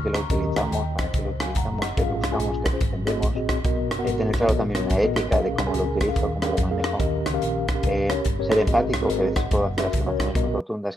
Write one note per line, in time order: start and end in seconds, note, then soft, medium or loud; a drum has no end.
0.00 0.24 D2 medium
0.00 0.14 C#6 medium
0.00 0.14 F6 medium
0.14 0.55 A#5 soft
0.14 0.55 C#6 medium
0.14 cross-stick loud
0.14 closed hi-hat medium
0.30 0.53 D#2 loud
0.30 0.95 D#3 medium
0.30 0.57 C#4 medium
0.30 0.58 G4 medium
0.30 0.58 A#4 medium
0.30 0.57 D#5 medium
0.30 kick loud
0.30 closed hi-hat medium
0.56 0.69 C#2 medium
0.56 0.72 G5 medium
0.56 0.71 A#5 medium
0.56 cross-stick loud
0.56 closed hi-hat medium
0.72 1.07 D#2 medium
0.72 0.98 D#5 soft
0.72 0.98 G5 medium
0.72 closed hi-hat medium
0.98 1.39 C5 soft
0.98 1.38 D#5 medium
0.98 kick medium
0.98 cross-stick medium
0.98 closed hi-hat medium
1.14 1.58 C#2 medium
1.14 1.78 C#3 medium
1.14 kick medium
1.14 closed hi-hat medium
1.40 1.56 F5 medium
1.40 1.55 G#5 medium
1.40 cross-stick medium
1.40 closed hi-hat medium
1.55 1.92 F#1 medium
1.55 1.82 F#5 medium
1.55 1.81 A#5 medium
1.55 kick medium
1.55 closed hi-hat medium
1.82 2.22 D#5 soft
1.82 2.22 F#5 medium
1.82 cross-stick loud
1.82 closed hi-hat medium
1.97 2.23 G#1 loud
1.97 2.62 G#2 medium
1.97 2.25 C#4 medium
1.97 2.25 F4 medium
1.97 2.25 G#4 medium
1.97 2.25 F5 medium
1.97 kick loud
1.97 closed hi-hat medium
2.23 2.36 C2 medium
2.23 cross-stick loud
2.23 closed hi-hat medium
2.31 2.63 C#4 medium
2.31 2.63 F4 medium
2.31 2.63 G#4 medium
2.31 2.63 G#5 medium
2.39 2.74 A#1 medium
2.39 closed hi-hat medium
2.65 kick medium
2.65 cross-stick loud
2.65 closed hi-hat medium
2.73 2.81 C#4 medium
2.73 2.81 F4 medium
2.73 2.81 G#4 medium
2.73 2.81 C5 medium
2.81 3.23 G#1 medium
2.81 3.45 G#2 medium
2.81 kick loud
2.81 closed hi-hat medium
3.07 3.24 C4 medium
3.07 3.24 F#4 medium
3.07 3.24 G#4 medium
3.07 3.24 D#5 medium
3.07 cross-stick medium
3.07 closed hi-hat medium
3.22 3.59 A#1 medium
3.22 kick medium
3.22 closed hi-hat medium
3.35 3.57 C4 medium
3.35 3.57 F#4 medium
3.35 3.58 G#4 medium
3.35 3.58 D#5 medium
3.49 kick medium
3.49 cross-stick loud
3.49 closed hi-hat medium
3.64 3.92 B1 medium
3.64 4.29 B2 medium
3.64 3.92 B3 medium
3.64 3.92 F#4 medium
3.64 3.92 A#4 medium
3.64 3.92 D#5 medium
3.64 kick loud
3.64 closed hi-hat medium
3.91 4.05 F#1 medium
3.91 cross-stick loud
3.91 closed hi-hat medium
3.99 4.30 B3 medium
3.99 4.30 F#4 medium
3.99 4.30 A#4 medium
3.99 4.30 F#5 medium
4.07 4.42 G#1 medium
4.07 closed hi-hat medium
4.33 kick medium
4.33 cross-stick loud
4.33 closed hi-hat medium
4.41 4.63 B3 medium
4.41 4.63 F#4 medium
4.41 4.63 A#4 medium
4.41 4.63 D#5 medium
4.49 4.84 A#1 medium
4.49 kick loud
4.49 closed hi-hat medium
4.75 4.91 B3 medium
4.75 4.91 F#4 medium
4.75 4.92 A#4 medium
4.75 4.92 C#5 medium
4.75 cross-stick medium
4.75 closed hi-hat medium
4.90 5.26 A1 medium
4.90 kick medium
4.90 closed hi-hat medium
5.03 5.25 B3 medium
5.03 5.25 F#4 medium
5.03 5.25 A#4 medium
5.03 5.25 D#5 medium
5.16 cross-stick loud
5.16 closed hi-hat medium
5.32 5.55 A#1 medium
5.32 5.97 A#2 medium
5.32 5.59 C#4 medium
5.32 5.60 G#4 medium
5.32 5.60 A#4 medium
5.32 5.60 F5 medium
5.32 kick loud
5.32 closed hi-hat medium
5.58 5.72 C2 medium
5.58 cross-stick loud
5.58 closed hi-hat medium
5.66 5.97 C#4 medium
5.66 5.98 G#4 medium
5.66 5.98 A#4 medium
5.66 5.98 G#5 medium
5.74 6.09 C#2 medium
5.74 closed hi-hat medium
6.01 kick medium
6.01 cross-stick medium
6.01 closed hi-hat medium
6.08 6.30 C#4 medium
6.08 6.30 G#4 medium
6.08 6.30 A#4 medium
6.08 6.30 F5 medium
6.16 6.52 D#2 medium
6.16 kick medium
6.16 closed hi-hat medium
6.42 6.59 C#4 medium
6.42 6.59 G#4 medium
6.42 6.59 A#4 medium
6.42 6.59 F5 medium
6.42 cross-stick medium
6.42 closed hi-hat medium
6.57 6.94 F2 medium
6.57 kick medium
6.57 closed hi-hat medium
6.71 6.92 C#4 medium
6.71 6.92 G#4 medium
6.71 6.93 A#4 medium
6.71 6.93 F5 medium
6.84 cross-stick loud
6.84 closed hi-hat medium
6.99 7.22 D#2 loud
6.99 7.64 D#3 medium
6.99 7.27 C#4 medium
6.99 7.27 G4 medium
6.99 7.27 A#4 medium
6.99 7.27 D#5 medium
6.99 kick loud
6.99 closed hi-hat medium
7.26 7.40 C#2 medium
7.26 cross-stick loud
7.26 closed hi-hat medium
7.33 7.65 C#4 medium
7.33 7.65 G4 medium
7.33 7.65 A#4 medium
7.33 7.65 F5 medium
7.42 7.78 A#1 medium
7.42 closed hi-hat medium
7.68 kick medium
7.68 cross-stick medium
7.68 closed hi-hat medium
7.75 7.97 C#4 medium
7.75 7.97 G4 medium
7.75 7.97 A#4 medium
7.75 7.97 F5 medium
7.83 8.19 C#2 medium
7.83 kick loud
7.83 closed hi-hat medium
8.09 8.26 C#4 medium
8.09 8.26 G4 medium
8.09 8.26 A#4 medium
8.09 8.27 C#5 medium
8.09 cross-stick medium
8.09 closed hi-hat medium
8.25 8.61 G1 medium
8.25 kick medium
8.25 closed hi-hat medium
8.39 8.60 C#4 medium
8.39 8.60 G4 medium
8.39 8.61 A#4 medium
8.39 8.61 C#5 medium
8.52 cross-stick loud
8.52 closed hi-hat medium
8.67 8.94 G#1 medium
8.67 9.32 G#2 medium
8.67 8.95 C4 medium
8.67 8.95 F#4 medium
8.67 8.95 G#4 medium
8.67 8.95 D#5 medium
8.67 kick loud
8.67 closed hi-hat medium
8.94 9.07 C2 medium
8.94 cross-stick loud
8.94 closed hi-hat medium
9.01 9.32 C4 medium
9.01 9.32 F#4 medium
9.01 9.33 G#4 medium
9.01 9.33 A#4 medium
9.09 9.45 G#1 medium
9.09 9.35 C5 soft
9.09 9.35 D#5 medium
9.09 closed hi-hat medium
9.36 9.76 D#5 soft
9.36 9.76 F#5 medium
9.36 kick medium
9.36 cross-stick medium
9.36 closed hi-hat medium
9.51 9.87 F#1 medium
9.51 kick loud
9.51 closed hi-hat medium
9.77 9.94 C#4 medium
9.77 9.94 F#4 medium
9.77 9.94 A#4 medium
9.77 9.94 E5 medium
9.77 cross-stick medium
9.77 closed hi-hat medium
9.93 10.29 C#2 medium
9.93 kick medium
9.93 closed hi-hat medium
10.07 10.28 C#4 medium
10.07 10.28 F#4 medium
10.07 10.28 A#4 medium
10.07 10.28 C#5 medium
10.20 kick medium
10.20 cross-stick loud
10.20 closed hi-hat medium
10.35 10.58 B1 medium
10.35 10.61 B2 medium
10.35 10.61 B3 medium
10.35 10.61 F#4 medium
10.35 10.61 A#4 medium
10.35 10.61 D#5 medium
10.35 kick loud
10.35 closed hi-hat medium